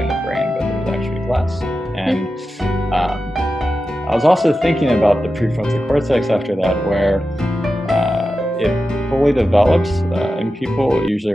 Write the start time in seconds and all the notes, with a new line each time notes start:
Already playing: C3 A3 D4 G4
0.10 G5
0.35 E5
0.60 A1 A2 G3 C4 E4
0.86 G3 C4 E4
1.36 E2
1.61 D2 D3 C4 F#4 B4
1.85 A1
2.11 C4 F#4 B4
2.60 G1 G3 D4 F#4 B4 F#5
3.08 F#5
3.36 D2 D4 F#4 B4 G5
3.61 D2 D3 F#5
3.87 D2 D4 F#4 B4
4.12 F#5
4.37 E5
4.61 D#2 D#3 C#4 G4 C5 F5
4.87 C#4 G4 C5 D#5
5.38 A#1
5.63 A#1 A#2 C#4 G4 C5
5.89 A#1
6.13 C#4 G4 C5
6.63 D2 D3 F3 C4 E4 C5
7.38 A1 F3 C4 E4
7.64 A1 A2 D5
7.89 A1 F3 C4 E4 E5
8.38 C5
8.64 A#1 A#2 G#3 D4 G4 D5
8.89 G#3 D4 G4
9.39 F2
9.65 F2 F3 G#3 D4 G4
9.90 F2
10.15 G#3 D4 G4
10.65 A1 A3 C4 G4 B4
10.90 A1 C4 G4 B4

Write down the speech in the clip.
in the brain, but there's actually less. Hmm. And um, I was also thinking about the prefrontal cortex after that, where uh, it fully develops uh, in people usually